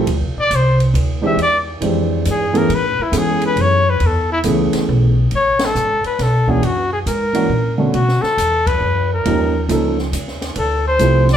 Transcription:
0.06 0.23 D2 medium
0.06 ride medium
0.21 0.36 C2 medium
0.37 0.50 A1 medium
0.37 0.57 D5 loud
0.51 0.93 C2 medium
0.51 hi-hat pedal medium
0.51 ride medium
0.55 0.82 C5 medium
0.80 ride soft
0.94 1.36 D2 loud
0.94 ride medium
1.21 1.36 E3 medium
1.21 1.36 G#3 medium
1.21 1.36 C4 medium
1.21 1.36 D4 medium
1.21 1.37 G4 medium
1.26 1.39 E5 medium
1.37 1.80 E2 medium
1.37 ride medium
1.43 1.59 D5 loud
1.80 2.24 F2 medium
1.80 2.48 E3 medium
1.80 2.48 G#3 medium
1.80 2.49 C4 medium
1.80 2.49 D4 medium
1.80 2.49 G4 medium
1.80 ride medium
2.25 2.68 G2 medium
2.25 hi-hat pedal medium
2.25 ride medium
2.31 2.59 G#4 medium
2.53 2.67 E3 medium
2.53 2.67 A3 medium
2.53 2.67 B3 medium
2.53 2.68 C#4 medium
2.53 2.68 G#4 medium
2.53 ride soft
2.58 2.76 A#4 medium
2.69 2.96 A2 medium
2.69 ride medium
2.75 3.04 B4 loud
2.99 3.19 E4 medium
2.99 muted upright bass stroke soft
3.11 3.55 G#2 medium
3.11 3.79 E3 medium
3.11 3.79 B3 medium
3.11 3.80 C#4 medium
3.11 3.80 G#4 medium
3.11 3.79 A4 medium
3.11 hi-hat pedal medium
3.11 ride medium
3.18 3.44 G#4 medium
3.42 ride medium
3.46 3.63 B4 loud
3.56 3.99 F#2 loud
3.56 ride medium
3.61 3.91 C#5 loud
3.90 4.08 B4 medium
4.00 4.43 E2 medium
4.00 ride medium
4.07 4.32 A4 medium
4.32 4.40 E4 loud
4.43 4.71 C#2 loud
4.43 5.11 E3 medium
4.43 5.11 A3 medium
4.43 5.11 B3 medium
4.43 5.11 C#4 medium
4.43 5.12 G#4 medium
4.43 hi-hat pedal medium
4.43 ride medium
4.73 muted upright bass stroke soft
4.73 snare medium
4.73 ride medium
4.89 5.30 B1 loud
5.31 5.74 A1 medium
5.31 ride soft
5.36 5.67 C#5 loud
5.59 snare medium
5.59 ride medium
5.65 6.06 A4 loud
5.75 6.02 G#1 medium
5.75 hi-hat pedal medium
6.04 6.24 B4 medium
6.04 muted upright bass stroke soft
6.04 ride soft
6.19 6.61 B1 medium
6.19 6.51 A4 medium
6.19 snare soft
6.19 ride medium
6.47 6.61 E3 medium
6.47 6.61 A#3 medium
6.47 6.61 C#4 medium
6.47 6.61 D4 medium
6.47 6.61 F#4 medium
6.47 6.66 G#4 medium
6.47 kick medium
6.63 7.05 F#2 medium
6.63 6.92 F#4 medium
6.63 ride medium
6.93 6.99 G#4 medium
7.06 7.49 G#2 medium
7.06 7.76 A#4 medium
7.06 hi-hat pedal medium
7.06 ride medium
7.33 7.48 E3 medium
7.33 7.48 A#3 medium
7.33 7.48 C#4 medium
7.33 7.48 D4 medium
7.33 7.49 F#4 medium
7.33 ride medium
7.49 7.92 A#2 medium
7.78 7.92 D3 medium
7.78 7.92 A3 medium
7.78 7.92 B3 medium
7.78 7.92 C#4 medium
7.78 7.93 F#4 medium
7.93 8.21 B2 medium
7.93 8.23 F#4 medium
7.93 ride medium
8.08 snare soft
8.22 8.68 A4 loud
8.22 muted upright bass stroke soft
8.22 snare soft
8.37 8.80 E2 medium
8.37 hi-hat pedal medium
8.37 ride medium
8.67 9.11 B4 medium
8.67 kick medium
8.67 ride medium
8.81 9.23 F#2 medium
9.13 9.66 A#4 medium
9.25 9.68 D#2 medium
9.25 9.52 F3 medium
9.25 9.52 A#3 medium
9.25 9.52 C#4 medium
9.25 9.52 D#4 medium
9.25 9.52 G4 medium
9.25 ride medium
9.68 10.11 C#2 medium
9.68 9.95 F3 medium
9.68 9.96 A#3 medium
9.68 9.96 C#4 medium
9.68 9.96 D#4 medium
9.68 9.96 A4 medium
9.68 hi-hat pedal soft
9.68 ride medium
9.98 snare soft
10.12 10.55 D#2 medium
10.12 hi-hat pedal medium
10.12 ride medium
10.28 snare soft
10.41 snare soft
10.41 ride medium
10.56 10.98 D2 medium
10.56 10.85 A4 medium
10.56 ride medium
10.87 11.27 C5 loud
10.99 11.36 C2 medium
10.99 11.26 F3 medium
10.99 11.27 A3 medium
10.99 11.27 C4 medium
10.99 11.27 E4 medium
10.99 11.27 G4 medium
10.99 hi-hat pedal medium
10.99 ride medium
11.29 snare soft
11.29 ride soft
11.33 11.36 D5 loud

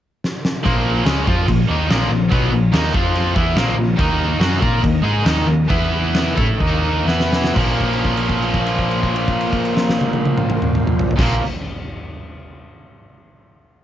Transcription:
0.24 snare medium
0.45 snare loud
0.63 1.03 A#1 medium
0.63 1.04 A#2 medium
0.63 1.05 F3 medium
0.63 1.06 A#3 loud
0.63 3.33 F4 medium
0.63 2.91 C#5 medium
0.63 2.91 A#5 medium
0.63 kick loud
0.63 crash medium
1.05 1.25 C#2 loud
1.05 1.25 C#3 medium
1.05 1.26 G#3 medium
1.05 1.26 C#4 loud
1.05 snare loud
1.05 crash medium
1.26 1.46 F2 loud
1.26 1.46 F3 loud
1.26 1.47 C4 medium
1.26 1.47 F4 loud
1.26 kick loud
1.47 1.67 A#1 medium
1.47 1.64 A#2 medium
1.47 1.64 F3 medium
1.47 kick medium
1.47 crash medium
1.69 1.88 D#2 medium
1.69 1.88 D#3 medium
1.69 1.89 A#3 loud
1.69 1.89 D#4 medium
1.88 2.09 A#1 loud
1.88 2.08 A#2 medium
1.88 2.09 F3 medium
1.88 2.10 A#3 medium
1.88 snare loud
1.88 crash medium
2.09 2.29 A#1 medium
2.09 2.26 A#2 medium
2.09 2.27 F3 medium
2.28 2.50 B1 medium
2.28 2.50 B2 loud
2.28 2.50 F#3 loud
2.28 2.50 B3 medium
2.28 kick loud
2.28 crash medium
2.50 2.70 A#1 medium
2.50 2.68 A#2 medium
2.50 2.68 F3 medium
2.71 2.92 D#2 medium
2.71 2.92 D#3 medium
2.71 2.92 A#3 medium
2.71 2.93 D#4 loud
2.71 snare loud
2.71 crash medium
2.92 3.32 F2 loud
2.92 3.33 F3 medium
2.92 3.34 C4 loud
2.92 3.35 F4 loud
2.92 3.35 C5 medium
2.92 3.35 C6 medium
2.92 kick loud
3.15 crash medium
3.34 3.55 E2 medium
3.34 3.55 E3 medium
3.34 3.55 B3 medium
3.34 3.56 E4 loud
3.34 3.98 F4 medium
3.34 3.98 C#5 medium
3.34 3.97 A#5 medium
3.34 kick loud
3.56 3.75 A#1 medium
3.56 3.76 A#2 medium
3.56 3.77 F3 medium
3.56 3.77 A#3 medium
3.56 snare loud
3.56 crash medium
3.75 3.96 A#1 medium
3.75 3.94 A#2 medium
3.75 3.94 F3 medium
3.96 4.37 D#2 medium
3.96 4.38 D#3 medium
3.96 4.39 A#3 loud
3.96 4.39 D#4 loud
3.96 5.67 D#4 medium
3.96 5.67 A#4 medium
3.96 5.67 A#5 medium
3.96 kick loud
3.96 crash medium
4.39 4.59 F#2 medium
4.39 4.60 F#3 loud
4.39 4.60 C#4 medium
4.39 4.61 F#4 loud
4.39 snare loud
4.39 crash medium
4.60 4.81 A#2 loud
4.60 4.81 A#3 loud
4.60 4.82 F4 loud
4.60 4.82 A#4 loud
4.60 kick medium
4.82 5.01 D#2 medium
4.82 4.99 D#3 medium
4.82 5.00 A#3 medium
4.82 kick medium
4.82 crash medium
5.02 5.23 G#2 loud
5.02 5.24 G#3 medium
5.02 5.25 D#4 medium
5.02 5.25 G#4 medium
5.24 5.45 D#2 medium
5.24 5.45 D#3 medium
5.24 5.45 A#3 medium
5.24 5.47 D#4 loud
5.24 snare loud
5.24 crash medium
5.46 5.67 D#2 medium
5.46 5.64 D#3 medium
5.46 5.64 A#3 medium
5.67 6.33 E2 medium
5.67 6.35 E3 medium
5.67 6.35 B3 loud
5.67 6.35 E4 loud
5.67 6.36 E4 medium
5.67 6.36 B4 medium
5.67 6.37 B5 medium
5.67 kick loud
5.67 crash medium
6.15 snare loud
6.15 crash medium
6.33 6.58 A3 medium
6.33 7.04 D#4 medium
6.33 6.59 E4 loud
6.33 7.04 A#4 medium
6.33 7.05 A#5 medium
6.37 6.58 A2 loud
6.37 6.59 A4 loud
6.37 kick loud
6.58 7.03 D#2 loud
6.58 7.05 D#3 medium
6.58 7.05 A#3 loud
6.58 7.06 D#4 loud
6.58 kick loud
6.58 crash medium
7.04 7.50 E2 medium
7.04 7.54 E3 medium
7.04 7.55 B3 medium
7.04 7.54 E4 medium
7.04 7.55 E4 medium
7.04 7.54 B4 medium
7.04 7.54 B5 medium
7.04 snare medium
7.20 snare medium
7.32 snare medium
7.44 snare medium
7.51 11.13 A#2 medium
7.51 11.13 F3 loud
7.51 11.08 A#3 medium
7.51 11.08 F4 medium
7.51 11.07 C5 medium
7.56 11.09 A#1 medium
7.56 11.13 A#3 loud
7.56 11.14 C#4 loud
7.56 11.14 F4 loud
7.56 kick loud
7.56 crash medium
7.80 kick medium
7.80 crash soft
7.93 crash soft
8.04 kick medium
8.04 crash soft
8.17 crash soft
8.29 kick medium
8.29 crash soft
8.42 crash soft
8.54 kick medium
8.54 crash soft
8.67 crash soft
8.78 kick medium
8.78 crash soft
8.91 crash soft
9.03 kick medium
9.03 crash soft
9.16 crash soft
9.28 kick medium
9.28 crash soft
9.40 crash medium
9.52 kick medium
9.52 crash medium
9.65 crash soft
9.77 snare medium
9.89 snare medium
10.01 high tom medium
10.13 high tom medium
10.25 high tom loud
10.37 mid tom medium
10.50 mid tom loud
10.62 mid tom medium
10.75 mid tom loud
10.87 mid tom loud
11.00 floor tom loud
11.11 floor tom medium
11.16 11.39 A#1 loud
11.16 11.40 A#2 loud
11.16 11.40 F3 loud
11.16 11.41 A#3 medium
11.16 11.41 C#4 loud
11.16 11.40 F4 medium
11.16 11.40 C5 medium
11.16 kick loud
11.16 snare medium
11.16 crash loud
11.20 11.40 A#3 medium
11.20 11.43 A#3 loud
11.20 11.42 F4 loud

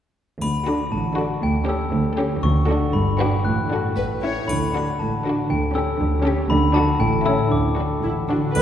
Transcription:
0.41 0.81 D2 soft
0.41 1.42 D3 soft
0.41 0.89 B5 medium
0.41 triangle soft
0.66 1.66 A3 soft
0.66 0.86 D4 soft
0.66 0.86 F#4 soft
0.66 0.86 A4 soft
0.92 1.32 A1 soft
0.92 1.32 A2 soft
0.92 1.45 F#4 soft
0.92 1.39 A5 soft
1.16 1.36 D4 soft
1.16 1.35 F#4 soft
1.16 1.36 A4 soft
1.16 1.44 D5 soft
1.42 1.82 D2 soft
1.42 1.82 D2 medium
1.42 2.41 D3 soft
1.42 1.66 G5 medium
1.67 2.95 A3 soft
1.67 1.86 C#4 soft
1.67 1.86 G4 soft
1.67 1.87 A4 soft
1.67 2.14 E6 soft
1.92 2.32 D2 medium
1.92 2.32 D2 soft
1.92 2.44 G4 soft
2.16 2.36 C#4 soft
2.16 2.35 G4 soft
2.16 2.35 A4 soft
2.16 2.44 C#5 soft
2.42 2.82 D2 medium
2.42 2.95 D3 soft
2.42 2.90 C#6 medium
2.66 2.87 D4 medium
2.66 3.18 F#4 soft
2.66 2.86 F#4 medium
2.66 2.86 A4 medium
2.66 2.95 A4 soft
2.92 3.34 G1 medium
2.92 3.46 G2 medium
2.92 3.34 G2 medium
2.92 3.17 B5 medium
3.19 3.38 D4 soft
3.19 3.38 F#4 soft
3.19 3.70 F#4 soft
3.19 3.47 B4 soft
3.19 3.38 B4 soft
3.19 3.43 G5 medium
3.45 3.86 A1 soft
3.45 3.96 A2 soft
3.45 3.86 A2 medium
3.45 3.93 F#6 soft
3.71 3.90 D4 soft
3.71 3.90 F#4 soft
3.71 3.99 F#4 soft
3.71 3.90 A4 soft
3.71 4.22 A4 soft
3.97 4.38 A1 soft
3.97 4.38 A2 soft
3.97 4.51 A2 soft
3.97 4.05 B4 soft
4.23 4.42 C#4 soft
4.23 4.51 E4 soft
4.23 4.42 E4 soft
4.23 6.74 A4 soft
4.23 4.48 C#5 soft
4.48 4.89 D2 soft
4.48 5.49 D3 soft
4.48 4.89 D3 soft
4.48 4.95 B5 medium
4.48 triangle soft
4.73 5.74 A3 soft
4.73 4.93 D4 soft
4.73 4.92 F#4 soft
4.73 4.94 A4 soft
4.99 5.40 A1 soft
4.99 5.39 A2 soft
4.99 5.52 F#4 soft
4.99 5.46 A5 soft
5.25 5.44 D4 soft
5.25 5.44 F#4 soft
5.25 5.43 A4 soft
5.25 5.52 D5 soft
5.50 5.90 D2 soft
5.50 6.48 D3 soft
5.50 5.90 D3 medium
5.50 5.73 G5 medium
5.75 7.75 A3 soft
5.75 5.94 C#4 soft
5.75 5.94 G4 soft
5.75 5.94 A4 soft
5.75 6.22 E6 soft
6.00 6.40 D2 medium
6.00 6.40 D3 medium
6.00 6.52 G4 soft
6.24 6.43 C#4 medium
6.24 6.44 G4 medium
6.24 6.43 A4 soft
6.24 6.52 C#5 soft
6.50 6.90 D2 medium
6.50 7.02 D3 medium
6.50 6.90 D3 medium
6.50 6.73 B5 medium
6.74 6.94 D4 medium
6.74 6.93 F#4 medium
6.74 7.02 F#4 soft
6.74 7.24 A4 soft
6.74 6.94 A4 medium
6.74 6.98 A5 medium
6.99 7.41 A1 medium
6.99 7.53 A2 medium
6.99 7.41 A2 medium
6.99 7.24 G5 medium
7.24 7.45 C#4 soft
7.24 7.44 E4 soft
7.24 7.53 E4 soft
7.24 8.49 A4 soft
7.24 7.45 A4 soft
7.24 7.50 E6 medium
7.51 7.92 D2 soft
7.51 8.35 D3 soft
7.51 7.92 D3 soft
7.51 8.00 D6 soft
7.76 8.61 A3 soft
7.76 7.96 D4 soft
7.76 7.96 F#4 soft
7.76 7.97 A4 soft
8.03 8.45 A1 soft
8.03 8.44 A2 soft
8.03 8.11 E4 soft
8.03 8.44 F#4 soft
8.29 8.37 D4 soft
8.29 8.49 F#4 soft
8.29 8.48 A4 soft
8.29 8.61 D5 soft
8.36 8.61 D3 soft
8.41 8.61 D4 soft
8.46 8.61 F#4 soft
8.50 8.61 A4 soft
8.55 8.61 D2 soft
8.55 8.61 D3 medium
8.55 8.61 B4 medium
8.55 triangle soft

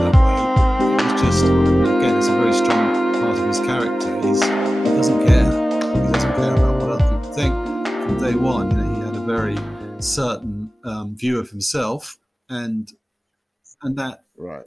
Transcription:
0.00 0.74 G#3 loud
0.00 0.74 C4 medium
0.00 0.12 D4 medium
0.00 0.75 D#4 medium
0.00 0.75 A#4 loud
0.00 5.24 C5 medium
0.00 5.24 F5 medium
0.00 5.24 A#5 medium
0.13 0.95 C4 loud
0.13 kick loud
0.13 closed hi-hat medium
0.37 closed hi-hat medium
0.56 kick medium
0.56 closed hi-hat medium
0.79 1.37 G#3 loud
0.79 1.37 C4 medium
0.79 1.38 D#4 medium
0.79 1.38 G4 loud
0.79 closed hi-hat medium
0.99 1.87 G4 loud
0.99 clap loud
0.99 closed hi-hat medium
1.23 1.80 F1 loud
1.23 closed hi-hat soft
1.41 4.16 G#3 loud
1.41 4.17 C4 medium
1.41 4.17 D#4 medium
1.41 4.18 A#4 loud
1.41 closed hi-hat medium
1.65 closed hi-hat medium
1.85 4.42 F4 loud
1.85 closed hi-hat medium
2.08 closed hi-hat medium
2.28 closed hi-hat loud
2.52 closed hi-hat medium
2.71 clap loud
2.71 closed hi-hat medium
2.94 closed hi-hat medium
3.14 closed hi-hat loud
3.38 closed hi-hat medium
3.57 closed hi-hat medium
3.80 closed hi-hat medium
4.00 closed hi-hat medium
4.22 4.80 G#3 medium
4.22 4.80 C4 medium
4.22 4.81 D#4 medium
4.22 4.81 G4 loud
4.22 closed hi-hat medium
4.42 clap loud
4.42 closed hi-hat medium
4.66 closed hi-hat medium
4.84 5.71 A#3 medium
4.84 6.10 D#4 loud
4.84 5.71 D#4 medium
4.84 5.71 A#4 loud
4.84 5.71 D5 medium
4.84 closed hi-hat loud
5.09 closed hi-hat medium
5.28 5.47 C2 loud
5.28 8.68 C5 medium
5.28 12.10 F5 medium
5.28 8.67 A#5 medium
5.28 kick loud
5.28 closed hi-hat medium
5.51 closed hi-hat medium
5.71 closed hi-hat loud
5.94 6.29 C2 loud
5.94 closed hi-hat soft
6.14 6.96 D4 medium
6.14 clap loud
6.14 closed hi-hat medium
6.37 6.94 C3 medium
6.37 closed hi-hat medium
6.57 kick loud
6.57 closed hi-hat medium
6.80 closed hi-hat medium
7.00 7.16 D4 medium
7.00 kick loud
7.00 closed hi-hat medium
7.23 closed hi-hat medium
7.42 7.87 F4 loud
7.42 kick medium
7.42 closed hi-hat loud
7.65 8.23 A#3 medium
7.65 8.23 D4 medium
7.65 8.23 D#4 medium
7.65 8.24 F4 loud
7.65 closed hi-hat medium
7.86 8.30 G4 loud
7.86 clap loud
7.86 closed hi-hat medium
8.08 8.65 C2 medium
8.08 closed hi-hat medium
8.26 11.02 A#3 medium
8.26 11.03 C4 medium
8.26 11.03 D#4 medium
8.26 11.28 F4 loud
8.26 11.04 A#4 loud
8.26 closed hi-hat medium
8.52 closed hi-hat medium
8.71 8.90 G#1 medium
8.71 12.10 A#4 medium
8.71 12.10 G#5 medium
8.71 12.10 C6 medium
8.71 kick loud
8.71 closed hi-hat medium
8.94 closed hi-hat soft
9.14 closed hi-hat loud
9.37 9.72 G#1 loud
9.37 closed hi-hat medium
9.57 clap loud
9.57 closed hi-hat medium
9.80 10.37 G#2 medium
9.80 closed hi-hat soft
9.99 kick loud
9.99 closed hi-hat loud
10.23 closed hi-hat soft
10.42 kick loud
10.42 closed hi-hat medium
10.66 closed hi-hat medium
10.85 kick medium
10.85 closed hi-hat loud
11.08 11.66 A#3 medium
11.08 11.66 C4 medium
11.08 11.66 D#4 medium
11.08 11.67 F4 medium
11.08 closed hi-hat medium
11.28 clap loud
11.28 closed hi-hat medium
11.51 12.08 G#1 medium
11.51 closed hi-hat medium
11.70 12.11 A#3 medium
11.70 12.11 C4 medium
11.70 12.12 D#4 medium
11.70 12.12 A#4 medium
11.70 closed hi-hat medium
11.94 closed hi-hat medium

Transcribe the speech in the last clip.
that way, but it was just you know again it's a very strong part of his character. He's he doesn't care. He doesn't care about what other people think. From day one, you know, he had a very certain um, view of himself, and and that right.